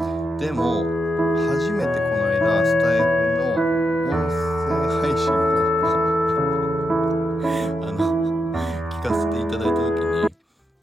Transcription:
Already playing: E2
0.00 E3 E4
0.57 B3 E4 G#4
1.18 E3 E4
1.80 B2 C#5
2.41 E3 E4
2.99 B3 E4
3.56 E3 E4 B4
4.12 E2 A4
4.70 E3 E4
5.27 C#4 E4
5.82 E3 E4
6.38 C#3
6.90 E3 E4
7.43 C#4 E4
7.99 E3 E4
8.54 E2
9.09 G#3 E4
9.62 B3 E4 G#4
10.22 G#3 E4

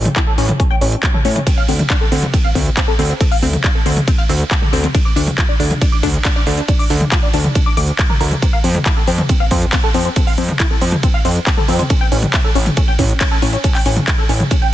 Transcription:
0.05 closed hi-hat, mid tom
0.16 E4, kick, clap, closed hi-hat
0.27 A4
0.38 A1 C#4, open hi-hat
0.49 closed hi-hat, mid tom
0.60 C#4, kick, closed hi-hat
0.71 G5
0.81 A1 C#4, open hi-hat
0.92 closed hi-hat
1.03 C#4, kick, clap, closed hi-hat
1.14 A4, mid tom
1.25 A2 C#4, open hi-hat
1.36 C#4, closed hi-hat, mid tom
1.47 C4, kick, closed hi-hat, ride
1.58 F5
1.68 D2 C4, open hi-hat
1.79 closed hi-hat, mid tom
1.90 D4, kick, clap, closed hi-hat, ride
2.01 A4
2.12 D2 C4, open hi-hat
2.23 closed hi-hat, mid tom
2.34 C4, kick, closed hi-hat, ride
2.44 F5
2.55 D2 C4, kick, open hi-hat
2.66 closed hi-hat
2.77 C4, kick, clap, closed hi-hat, ride
2.88 A4
2.99 D2 C4, open hi-hat
3.10 C4, closed hi-hat
3.21 C4, kick, closed hi-hat, ride
3.31 F5, open hi-hat
3.42 D2 C4, open hi-hat
3.53 closed hi-hat, mid tom
3.64 D4, kick, clap, closed hi-hat, ride
3.75 A4
3.86 D2 C4, open hi-hat
3.97 closed hi-hat, mid tom
4.07 C4, kick, closed hi-hat, ride
4.18 F5
4.29 D2 C4, open hi-hat
4.40 closed hi-hat
4.51 C4, kick, clap, closed hi-hat, ride
4.62 A4, mid tom
4.73 D2 C4, open hi-hat
4.84 C4, closed hi-hat, mid tom
4.94 D4, kick, closed hi-hat, ride
5.05 D6
5.16 D2 D4, open hi-hat
5.27 closed hi-hat, mid tom
5.38 F4, kick, clap, closed hi-hat, ride
5.49 D5
5.60 D2 D4, open hi-hat
5.71 closed hi-hat, mid tom
5.82 D4, kick, closed hi-hat, ride
5.92 D6
6.03 D2 D4, kick, open hi-hat
6.14 closed hi-hat
6.25 D4, kick, clap, closed hi-hat, ride
6.36 D5
6.47 D2 D4, open hi-hat
6.57 D4, closed hi-hat
6.68 D4, kick, closed hi-hat, ride
6.79 D6, open hi-hat
6.90 D2 D4, open hi-hat
7.01 closed hi-hat, mid tom
7.12 F4, kick, clap, closed hi-hat, ride
7.23 D5
7.34 D2 D4, open hi-hat
7.44 closed hi-hat, mid tom
7.55 D4, kick, closed hi-hat, ride
7.66 D6
7.77 D2 D6, open hi-hat
7.88 closed hi-hat
7.99 D5, kick, clap, closed hi-hat, ride
8.10 A#4, mid tom
8.20 D2 A#4, open hi-hat
8.32 closed hi-hat, mid tom
8.42 C4, kick, closed hi-hat, ride
8.53 F5
8.64 F2 C4, open hi-hat
8.75 closed hi-hat, mid tom
8.86 E4, kick, clap, closed hi-hat, ride
8.97 A4
9.07 F2 C4, open hi-hat
9.18 closed hi-hat, mid tom
9.29 C4, kick, closed hi-hat, ride
9.40 F5
9.51 F2 C4, kick, open hi-hat
9.62 closed hi-hat
9.73 C4, kick, clap, closed hi-hat, ride
9.84 A4
9.94 F2 C4, open hi-hat
10.05 C4, closed hi-hat
10.16 C4, kick, closed hi-hat, ride
10.27 F5, open hi-hat
10.38 F2 C4, open hi-hat
10.49 closed hi-hat, mid tom
10.60 E4, kick, clap, closed hi-hat, ride
10.71 A4
10.81 F2 C4, open hi-hat
10.92 closed hi-hat, mid tom
11.03 C4, kick, closed hi-hat, ride
11.14 F5
11.25 F2 C4, open hi-hat
11.36 closed hi-hat
11.47 C4, kick, clap, closed hi-hat, ride
11.57 A4, mid tom
11.68 F2 C4, open hi-hat
11.79 C4, closed hi-hat, mid tom
11.90 C#4, kick, closed hi-hat, ride
12.01 G5
12.12 A1 C#4, open hi-hat
12.23 closed hi-hat, mid tom
12.34 E4, kick, clap, closed hi-hat, ride
12.44 A4
12.55 A1 C#4, open hi-hat
12.66 closed hi-hat, mid tom
12.77 C#4, kick, closed hi-hat, ride
12.88 G5
12.99 A1 C#4, kick, open hi-hat
13.10 closed hi-hat
13.20 C#4, kick, clap, closed hi-hat, ride
13.31 A4
13.42 A1 C#4, open hi-hat
13.53 C#4, closed hi-hat
13.64 C#4, kick, closed hi-hat, ride
13.75 G5, clap, open hi-hat
13.86 A1 C#4, open hi-hat
13.97 closed hi-hat, mid tom
14.07 E4, kick, clap, closed hi-hat, ride
14.18 A4
14.29 A1 C#4, open hi-hat
14.40 closed hi-hat, mid tom
14.51 C#4, kick, closed hi-hat, ride
14.62 G5

